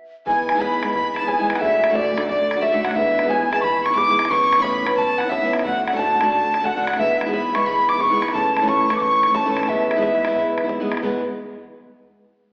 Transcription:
0.26 steel-string acoustic guitar E3 G#3 B3 E4, fiddle G#5, flute G#5, bodhran
0.49 flute G#5, bodhran
0.54 steel-string acoustic guitar E3 G#3 B3 E4
0.60 flute B5, fiddle B5, bodhran
0.82 steel-string acoustic guitar E3 G#3 B3 E4, bodhran
0.94 fiddle B5, flute B5, bodhran
1.16 fiddle A5, bodhran
1.22 steel-string acoustic guitar G#3 B3 E4
1.27 fiddle G#5, flute G#5, bodhran
1.39 steel-string acoustic guitar E3 G#3 B3 E4
1.50 bodhran
1.55 fiddle F#5, bodhran
1.59 steel-string acoustic guitar D3 A3 D4, fiddle E5, flute E5, bodhran
1.64 steel-string acoustic guitar F#4
1.84 bodhran
1.89 steel-string acoustic guitar D2 A2 D3 A3 D4 F#4
1.94 fiddle D5, flute D5, bodhran
2.16 steel-string acoustic guitar D3 A3 D4 F#4, bodhran
2.28 fiddle D5, flute D5, bodhran
2.51 bodhran
2.56 steel-string acoustic guitar D3 A3 D4 F#4
2.61 fiddle E5, flute E5, bodhran
2.72 steel-string acoustic guitar D2 A2 D3 A3 D4 F#4
2.84 flute F#5, fiddle F#5, bodhran
2.91 bodhran
2.95 steel-string acoustic guitar E3 G#3 B3 E4, fiddle E5, flute E5, bodhran
3.19 steel-string acoustic guitar E4, bodhran
3.24 steel-string acoustic guitar E3 G#3 B3
3.29 flute G#5, fiddle G#5, bodhran
3.50 steel-string acoustic guitar E3 G#3 B3 E4, fiddle A5, bodhran
3.61 fiddle B5, flute B5 C#6, bodhran
3.84 fiddle C#6, flute C#6, bodhran
3.90 steel-string acoustic guitar G#3 B3 E4
3.95 fiddle D6, flute D6, bodhran
4.07 steel-string acoustic guitar E3 G#3 B3 E4
4.19 bodhran
4.25 bodhran
4.30 steel-string acoustic guitar E3 B3 C#4 E4, fiddle C#6, flute C#6, bodhran
4.53 bodhran
4.58 steel-string acoustic guitar A2 E3 B3 C#4 E4
4.63 fiddle B5, flute B5, bodhran
4.85 steel-string acoustic guitar E3 B3 C#4 E4, bodhran
4.97 fiddle A5, flute A5, bodhran
5.18 fiddle F#5, flute F#5, bodhran
5.24 steel-string acoustic guitar B3 C#4 E4
5.29 fiddle E5, flute E5, bodhran
5.42 steel-string acoustic guitar A2 E3 B3 C#4 E4
5.53 bodhran
5.59 bodhran
5.64 steel-string acoustic guitar D3 A3 D4 F#4, fiddle F#5, flute F#5, bodhran
5.87 fiddle F#5, flute F#5, bodhran
5.93 steel-string acoustic guitar D2 A2 D3 A3 D4 F#4, fiddle A5
5.99 flute A5, bodhran
6.20 steel-string acoustic guitar D3 A3 D4 F#4, bodhran
6.31 fiddle A5, flute A5, bodhran
6.54 bodhran
6.60 steel-string acoustic guitar D3 A3 D4 F#4
6.65 fiddle F#5, flute F#5, bodhran
6.76 steel-string acoustic guitar D2 A2 D3 A3 D4 F#4
6.87 bodhran
6.93 bodhran
6.98 steel-string acoustic guitar E3 G#3 B3 E4, fiddle E5, flute E5, bodhran
7.21 bodhran
7.26 steel-string acoustic guitar E3 G#3 B3 E4
7.33 fiddle B5, flute B5, bodhran
7.54 steel-string acoustic guitar E3 G#3 B3 E4, fiddle C#6, flute C#6, bodhran
7.66 fiddle B5, flute B5, bodhran
7.89 fiddle D6, flute D6, bodhran
7.93 steel-string acoustic guitar G#3 B3 E4
8.00 fiddle C#6, flute C#6, bodhran
8.11 steel-string acoustic guitar E3 G#3 B3 E4
8.22 flute B5, bodhran
8.28 bodhran
8.33 steel-string acoustic guitar E3 A3 C#4 E4, fiddle A5, flute A5, bodhran
8.56 flute A5, fiddle A5, bodhran
8.61 steel-string acoustic guitar A2 E3 A3 C#4 E4
8.68 fiddle C#6, flute C#6, bodhran
8.89 steel-string acoustic guitar E3 A3 C#4 E4, bodhran
8.96 flute D6
9.01 fiddle C#6, flute C#6, bodhran
9.23 bodhran
9.28 steel-string acoustic guitar A3 C#4 E4
9.35 fiddle A5, flute A5, bodhran
9.45 steel-string acoustic guitar A2 E3 A3 C#4 E4
9.57 bodhran
9.63 bodhran
9.68 steel-string acoustic guitar E3 G#3 B3 E4, fiddle E5, flute E5, bodhran
9.91 bodhran
9.96 steel-string acoustic guitar E3 G#3 B3 E4
10.02 bodhran
10.24 steel-string acoustic guitar E3 G#3 B3 E4, bodhran
10.37 bodhran
10.58 bodhran
10.64 steel-string acoustic guitar G#3 B3 E4
10.69 bodhran
10.80 steel-string acoustic guitar E3 G#3 B3 E4
10.92 bodhran
10.97 bodhran
11.02 steel-string acoustic guitar E3 G#3 B3 E4, bodhran

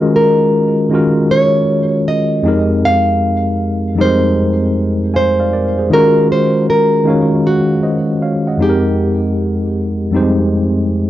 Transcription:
Already playing: tine electric piano D#3 G#3 C#4 F4 F#4 A#4 C5 D#5
0.16 nylon-string guitar A#4
0.90 tine electric piano D#3 G#3 C#4 F4
0.94 tine electric piano F#4 A#4
1.31 nylon-string guitar C#5
2.08 nylon-string guitar D#5
2.43 tine electric piano F2 G#3 C4 D#4
2.47 tine electric piano G4 A#4
2.85 nylon-string guitar F5
3.95 tine electric piano F2 G3 C4 D#4
4.00 tine electric piano G#3 G4 A#4, nylon-string guitar C5
5.14 nylon-string guitar C5, tine electric piano F5 G#5
5.40 tine electric piano D5 F5
5.53 tine electric piano A#4 D5
5.78 tine electric piano G#4 C5
5.90 tine electric piano D#3 G#3 C#4 F4, nylon-string guitar A#4
5.94 tine electric piano F#4 A#4
6.32 nylon-string guitar C5
6.70 nylon-string guitar A#4
7.04 tine electric piano D#3 G#3 C#4 F5
7.09 tine electric piano F#4 C#5
7.47 nylon-string guitar F#4
7.83 tine electric piano C5 D#5
8.22 tine electric piano C#5 F5
8.47 tine electric piano D#5 F#5
8.57 tine electric piano F2 G#3 C4 D#4
8.62 tine electric piano G4 G#4, nylon-string guitar G4
8.69 tine electric piano A#4
10.11 tine electric piano F2 G3 C4 D#4
10.16 tine electric piano G#3 G4 C5

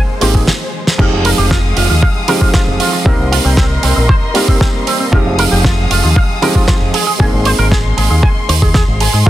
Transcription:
Already playing: grand piano G#3 A#3 C4 D#4 G#4, violin section G#3 C5
0.21 fingered electric bass G#1, grand piano G#3 A#3 C4 D#4 G4, clean electric guitar C5, open hi-hat
0.35 clean electric guitar G#4, kick
0.47 snare
0.87 snare
0.98 fingered electric bass F1, grand piano F3 G#3 C4 D#4 G4, violin section G#3 F5 D#6, clean electric guitar F4, kick, crash
1.13 fingered electric bass F1
1.25 clean electric guitar A#4, open hi-hat
1.38 fingered electric bass F1, clean electric guitar G4
1.51 clean electric guitar F4, kick, snare
1.77 fingered electric bass F1, clean electric guitar F4, open hi-hat
1.90 fingered electric bass D#2, clean electric guitar F4
2.02 clean electric guitar F5, kick
2.28 grand piano F3 G#3 C4 D#4 G4, clean electric guitar A#4, open hi-hat
2.41 clean electric guitar F4, kick
2.54 clean electric guitar F4, kick, snare
2.68 fingered electric bass F1
2.80 clean electric guitar F4, open hi-hat
2.93 clean electric guitar F4
3.05 fingered electric bass C2, grand piano G3 A#3 C4 D#4 A#4, clean electric guitar C4, violin section A#4 D#5 C6, kick
3.19 fingered electric bass C2
3.32 clean electric guitar F4, open hi-hat
3.45 fingered electric bass C2, clean electric guitar C4
3.57 clean electric guitar C4, kick, snare
3.83 fingered electric bass C2, clean electric guitar C4, open hi-hat
3.96 fingered electric bass A#1, clean electric guitar C4
4.09 clean electric guitar C5, kick
4.34 grand piano G3 A#3 C4 D#4 G4, clean electric guitar F4, open hi-hat
4.48 clean electric guitar C4, kick
4.61 clean electric guitar C4, kick, snare
4.87 clean electric guitar C4, open hi-hat
5.00 clean electric guitar C4
5.12 fingered electric bass F1, grand piano F3 G#3 C4 D#4 G4, violin section G#3 F5 D#6, clean electric guitar F4, kick
5.26 fingered electric bass F1
5.39 clean electric guitar A#4, open hi-hat
5.51 fingered electric bass F1, clean electric guitar G4
5.64 clean electric guitar F4, kick, snare
5.90 fingered electric bass F1, clean electric guitar F4, open hi-hat
6.04 fingered electric bass D#2, clean electric guitar F4
6.16 clean electric guitar F5, kick
6.42 grand piano F3 G#3 C4 D#4 G4, clean electric guitar A#4, open hi-hat
6.55 clean electric guitar F4, kick
6.68 clean electric guitar F4, kick, snare
6.81 fingered electric bass F1
6.94 clean electric guitar G#4, violin section C6, open hi-hat
7.07 clean electric guitar G#4
7.19 fingered electric bass G#1, grand piano G#3 A#3 C4 D#4 G#4, clean electric guitar G#4, kick
7.33 fingered electric bass G#1
7.45 clean electric guitar C5, open hi-hat
7.59 fingered electric bass G#1, clean electric guitar A#4
7.71 clean electric guitar G#4, kick, snare
7.97 fingered electric bass G#1, clean electric guitar G#4, open hi-hat
8.10 fingered electric bass D#2, clean electric guitar G#4
8.23 clean electric guitar G#5, kick
8.49 fingered electric bass D#2, clean electric guitar C5, open hi-hat
8.62 clean electric guitar G#4, kick
8.74 clean electric guitar G#4, kick, snare
8.88 fingered electric bass G#1
9.00 clean electric guitar G#4, open hi-hat
9.13 fingered electric bass G#2, clean electric guitar G#4
9.26 fingered electric bass F1, grand piano F3 G#3, clean electric guitar F4, violin section D#6, kick

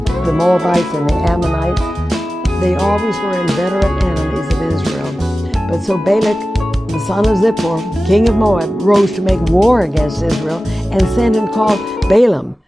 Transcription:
0.05 fingered electric bass B1, horn section C#3 A3 E4, tine electric piano A3 C#4 E4 F#4, kick, closed hi-hat, tambourine, muted conga
0.09 clean electric guitar C#5
0.25 closed hi-hat
0.40 closed hi-hat, tambourine, muted conga
0.59 clean electric guitar B4, closed hi-hat
0.74 snare, closed hi-hat, tambourine, high conga
0.94 closed hi-hat
1.08 fingered electric bass E2, tine electric piano A3 C#4 E4 F#4, clean electric guitar A4, kick, closed hi-hat, tambourine
1.27 kick, closed hi-hat
1.42 fingered electric bass C#2, horn section E3 G#4 D#5, clean electric guitar G#4, closed hi-hat, tambourine, muted conga, low conga
1.62 closed hi-hat
1.76 tine electric piano B3 E4 G#4 D#5, muted fingered electric bass stroke, kick, closed hi-hat, tambourine, muted conga, low conga
1.80 clean electric guitar E4
1.95 fingered electric bass D#2, closed hi-hat
2.10 snare, closed hi-hat, tambourine, high conga
2.14 clean electric guitar E4
2.30 closed hi-hat
2.44 fingered electric bass E2, horn section E3 C#4 G#4, tine electric piano B3 C#4 F#4, kick, open hi-hat, tambourine, high conga
2.48 tine electric piano G#4, clean electric guitar G#4
2.63 closed hi-hat
2.79 clean electric guitar B4, closed hi-hat, tambourine, muted conga
2.98 closed hi-hat
3.13 closed hi-hat, tambourine, muted conga
3.33 closed hi-hat
3.48 snare, closed hi-hat, tambourine, high conga
3.55 clean electric guitar A4
3.67 closed hi-hat
3.81 fingered electric bass C#2, tine electric piano B3 C#4 F#4 G#4, clean electric guitar C#5, kick, closed hi-hat, tambourine
4.01 kick, closed hi-hat
4.16 closed hi-hat, tambourine, muted conga, low conga
4.36 closed hi-hat
4.50 tine electric piano B3 C#4 F#4 G4, muted fingered electric bass stroke, kick, closed hi-hat, tambourine, muted conga, low conga
4.60 tine electric piano G#4
4.70 fingered electric bass F#2, closed hi-hat
4.85 snare, closed hi-hat, tambourine, high conga
5.03 snare, closed hi-hat, high conga
5.18 fingered electric bass E2, tine electric piano B3 C#4 F#4 B4, open hi-hat, tambourine, high conga
5.38 closed hi-hat
5.52 fingered electric bass F#2, tine electric piano A3 C#4 E4 G#5, clean electric guitar A4, kick, closed hi-hat, muted conga
5.73 closed hi-hat
5.87 clean electric guitar B4, closed hi-hat, muted conga
6.04 tine electric piano A3 C#4 E4, closed hi-hat
6.09 tine electric piano G#4
6.21 clean electric guitar A4, snare, closed hi-hat, high conga
6.40 closed hi-hat
6.55 fingered electric bass A2, tine electric piano A3 C#4 E4 G#4, kick, closed hi-hat
6.60 clean electric guitar C#5
6.73 kick, closed hi-hat
6.89 closed hi-hat, muted conga, low conga
6.94 clean electric guitar B4
7.09 closed hi-hat
7.23 tine electric piano A3 C#4 E4 G#5, kick, closed hi-hat, muted conga
7.27 clean electric guitar A4
7.42 closed hi-hat
7.57 snare, closed hi-hat, high conga
7.77 snare, closed hi-hat
7.92 fingered electric bass E2, open hi-hat, high conga
7.96 clean electric guitar F#4
8.11 closed hi-hat
8.25 fingered electric bass F#1, tine electric piano A3 C#4 E4, kick, closed hi-hat, muted conga
8.29 tine electric piano G#4
8.46 closed hi-hat
8.61 closed hi-hat, muted conga
8.80 closed hi-hat
8.94 snare, closed hi-hat, high conga
9.13 closed hi-hat
9.27 fingered electric bass B1, tine electric piano A3 C#4 E4, kick, closed hi-hat
9.32 tine electric piano G#4
9.46 kick, closed hi-hat
9.62 closed hi-hat, muted conga, low conga
9.81 closed hi-hat
9.96 tine electric piano G#3 C#4 E4 G#4, muted fingered electric bass stroke, kick, closed hi-hat, muted conga, low conga
10.03 tine electric piano A3
10.15 fingered electric bass A1, closed hi-hat
10.30 tine electric piano D#5, snare, closed hi-hat, high conga
10.49 tine electric piano E5, snare, closed hi-hat
10.65 fingered electric bass A1, open hi-hat, high conga
10.83 tine electric piano C#5, closed hi-hat
10.99 fingered electric bass B1, tine electric piano C#4 D#4 F#4, kick, closed hi-hat, muted conga
11.03 clean electric guitar F#4, tine electric piano A4
11.18 closed hi-hat
11.34 closed hi-hat, muted conga
11.38 clean electric guitar A4
11.52 tine electric piano C#4 D#4 F#4 A4, closed hi-hat
11.64 clean electric guitar A#4, high conga
11.68 clean electric guitar B4, snare, closed hi-hat
11.87 closed hi-hat
11.97 clean electric guitar A#4
12.01 tine electric piano C#4 D#4 F#4 A4, clean electric guitar B4, kick, closed hi-hat

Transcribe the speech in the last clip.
The Moabites and the Ammonites, they always were inveterate enemies of Israel. But so Balak, the son of Zippor, king of Moab, rose to make war against Israel and sent and called Balaam.